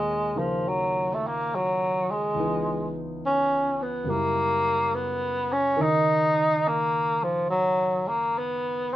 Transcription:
0.00 2.34 D#2 soft
0.00 2.35 A#2 soft
0.00 0.40 G#3 medium
0.00 2.35 C#4 soft
0.00 2.36 F4 soft
0.00 0.36 G#4 soft
0.35 2.34 C#3 soft
0.35 0.70 F3 medium
0.35 2.36 D#4 soft
0.35 2.37 G#4 soft
0.35 2.37 A#4 soft
0.68 1.15 F#3 medium
1.14 1.28 A3 medium
1.27 1.57 A#3 medium
1.55 2.13 F#3 medium
2.11 2.95 G#3 medium
2.34 4.06 C#2 soft
2.34 4.04 C#3 soft
2.34 4.07 E3 soft
2.34 4.08 B3 soft
2.39 4.09 D#4 soft
3.26 3.84 C#4 medium
3.82 4.12 B3 medium
4.04 5.76 F#2 soft
4.04 5.76 C#3 soft
4.04 5.77 G3 soft
4.08 4.96 A#3 medium
4.08 5.79 E4 soft
4.08 5.76 A#4 soft
4.95 5.54 B3 medium
5.53 5.83 C#4 medium
5.77 8.96 C#3 soft
5.77 8.96 D#3 soft
5.77 8.96 D#4 soft
5.77 8.96 A#4 soft
5.82 6.69 D#4 medium
6.67 7.25 A#3 medium
7.23 7.49 F3 medium
7.50 8.09 F#3 medium
8.08 8.39 A#3 medium
8.38 8.95 B3 medium

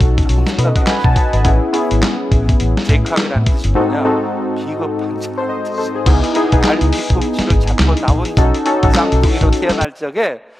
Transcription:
0.00 0.22 B1 medium
0.00 1.45 C#4 medium
0.00 1.47 D#4 medium
0.00 1.46 F#4 medium
0.00 1.46 A4 loud
0.00 kick medium
0.00 closed hi-hat medium
0.18 kick medium
0.18 closed hi-hat medium
0.29 0.42 B1 medium
0.29 closed hi-hat medium
0.47 snare medium
0.58 0.71 B2 medium
0.58 0.75 B4 medium
0.58 0.75 D#5 medium
0.58 closed hi-hat medium
0.76 0.87 D#5 medium
0.76 0.87 F#5 medium
0.76 kick medium
0.76 closed hi-hat medium
0.87 1.04 G#5 medium
0.87 1.41 B5 medium
0.87 snare medium
0.87 clap medium
0.87 closed hi-hat medium
1.04 1.13 B2 loud
1.04 1.15 F#5 medium
1.04 1.15 A5 medium
1.04 kick medium
1.16 1.32 D#5 medium
1.16 1.32 F#5 medium
1.16 kick medium
1.16 closed hi-hat medium
1.33 1.42 G#1 medium
1.33 1.61 B4 medium
1.33 1.61 D#5 medium
1.33 closed hi-hat soft
1.44 1.58 A1 loud
1.44 1.70 B3 medium
1.44 1.71 C#4 medium
1.44 1.71 E4 medium
1.44 1.71 G#4 medium
1.44 kick loud
1.44 closed hi-hat medium
1.73 2.76 B3 medium
1.73 2.76 C#4 medium
1.73 2.77 E4 medium
1.73 2.77 G#4 medium
1.73 closed hi-hat medium
1.91 2.00 G#1 medium
1.91 closed hi-hat medium
2.03 snare loud
2.03 clap medium
2.03 closed hi-hat medium
2.31 2.53 A1 medium
2.31 kick medium
2.31 closed hi-hat medium
2.49 kick medium
2.49 closed hi-hat medium
2.60 2.74 A1 medium
2.60 closed hi-hat medium
2.77 snare medium
2.89 3.02 A2 medium
2.89 kick medium
2.89 closed hi-hat medium
3.06 closed hi-hat medium
3.17 snare loud
3.17 clap medium
3.17 closed hi-hat medium
3.36 3.44 A2 loud
3.46 kick medium
3.46 closed hi-hat medium
3.64 3.73 G1 medium
3.64 closed hi-hat soft
3.75 4.01 G#2 medium
3.75 4.01 C4 medium
3.75 4.01 D#4 medium
3.75 4.01 F#4 medium
3.75 4.02 A4 medium
4.04 5.07 G#2 medium
4.04 5.08 C4 medium
4.04 5.08 D#4 medium
4.04 5.08 F#4 medium
4.04 5.08 A4 medium
5.38 5.49 A4 medium
5.38 5.48 C5 medium
5.49 5.77 C5 medium
5.49 5.76 D#5 medium
5.78 5.94 A4 medium
5.78 5.94 C5 medium
5.95 6.07 G#4 medium
6.06 6.19 C#2 loud
6.06 6.32 B3 medium
6.06 6.32 D#4 medium
6.06 6.33 E4 medium
6.06 6.33 G#4 medium
6.06 kick loud
6.06 closed hi-hat medium
6.06 crash medium
6.24 closed hi-hat medium
6.35 6.50 B3 medium
6.35 6.51 D#4 medium
6.35 6.51 E4 medium
6.35 6.51 G#4 loud
6.35 closed hi-hat medium
6.52 6.61 B1 medium
6.52 7.50 B3 loud
6.52 7.50 D#4 medium
6.52 7.50 E4 medium
6.52 7.50 G#4 loud
6.52 kick medium
6.52 closed hi-hat medium
6.64 snare loud
6.64 clap loud
6.64 closed hi-hat medium
6.81 6.90 C#2 medium
6.81 closed hi-hat medium
6.93 open hi-hat medium
7.10 7.19 B1 medium
7.10 kick medium
7.10 closed hi-hat medium
7.22 closed hi-hat medium
7.39 muted fingered electric bass stroke medium
7.39 snare medium
7.39 closed hi-hat medium
7.50 7.72 G#1 medium
7.50 kick medium
7.50 closed hi-hat medium
7.67 closed hi-hat medium
7.79 7.93 C#2 loud
7.79 snare loud
7.79 clap medium
7.79 closed hi-hat medium
7.97 closed hi-hat medium
8.08 8.21 A#1 loud
8.08 kick medium
8.08 closed hi-hat medium
8.25 closed hi-hat medium
8.37 8.50 B1 loud
8.37 8.63 C#4 medium
8.37 8.63 D#4 medium
8.37 8.63 F#4 medium
8.37 8.63 A4 medium
8.37 kick loud
8.37 closed hi-hat medium
8.54 closed hi-hat medium
8.66 8.81 C#4 medium
8.66 8.81 D#4 medium
8.66 8.81 F#4 medium
8.66 8.81 A4 loud
8.66 closed hi-hat medium
8.83 8.92 A1 medium
8.83 9.80 C#4 medium
8.83 9.81 D#4 medium
8.83 9.81 F#4 medium
8.83 9.81 A4 loud
8.83 kick loud
8.83 closed hi-hat medium
8.95 snare loud
8.95 clap loud
8.95 closed hi-hat medium
9.12 9.21 B1 loud
9.12 closed hi-hat medium
9.23 kick medium
9.23 open hi-hat medium
9.41 9.50 A1 medium
9.41 kick medium
9.41 closed hi-hat medium
9.53 closed hi-hat medium
9.69 muted fingered electric bass stroke soft
9.69 snare medium
9.69 closed hi-hat medium
9.81 9.85 F#1 medium
9.81 closed hi-hat medium

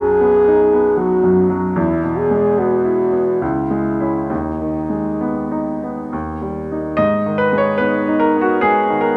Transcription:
0.00 1.74 B1 medium
0.00 1.24 F#2 soft
0.00 0.36 F#3 soft
0.00 0.99 G#4 medium
0.20 0.62 B3 soft
0.48 0.89 D#4 soft
0.73 1.15 B3 soft
0.97 1.40 F#3 soft
0.97 1.50 F#4 medium
1.24 1.67 F#2 soft
1.50 1.78 F#3 soft
1.76 3.38 E2 medium
1.76 2.19 E4 medium
2.04 2.47 B2 soft
2.18 2.61 G#4 medium
2.31 2.75 G#3 soft
2.58 3.03 B3 soft
2.58 3.43 F#4 medium
2.85 3.30 E4 soft
3.12 3.42 B3 soft
3.42 4.28 C#2 medium
3.42 4.30 E4 medium
3.71 4.19 G#3 soft
4.00 4.28 C#4 soft
4.00 4.28 E4 soft
4.30 6.08 D#2 medium
4.30 6.08 D#4 medium
4.61 5.10 D#3 soft
4.90 5.39 G#3 soft
5.21 5.70 B3 soft
5.52 6.00 D#4 soft
5.84 6.13 B3 soft
6.13 6.96 D#2 medium
6.42 6.88 G3 soft
6.72 6.96 A#3 soft
6.72 6.96 D#4 soft
6.97 9.16 G#2 medium
6.97 7.39 D#5 medium
7.26 7.70 D#3 soft
7.38 7.59 B4 medium
7.53 7.97 G#3 soft
7.58 7.79 C#5 medium
7.78 8.23 B3 soft
7.78 8.63 D#4 medium
7.78 8.20 B4 medium
8.08 8.51 D#4 soft
8.20 8.41 A#4 medium
8.36 8.78 B3 soft
8.41 8.61 F#4 medium
8.61 9.05 G#3 soft
8.61 9.16 B3 medium
8.61 9.01 G#4 medium
8.90 9.16 D#3 soft
9.01 9.16 A#4 medium

